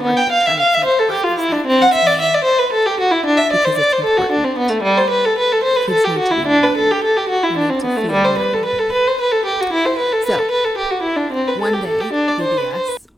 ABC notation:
X:1
M:12/8
L:1/16
Q:3/8=74
K:G
V:1 name="Violin"
B, g =f e f e c A G =F E D C ^f e d e d c B A G ^F E | D e d c d c A F D C B, A, G, c B A B A c B A G F E | D B A G A G F E D C B, A, G, c B A B A B c B A G F | E c B A B A B A G F E D C B A G A G D d c B c B |]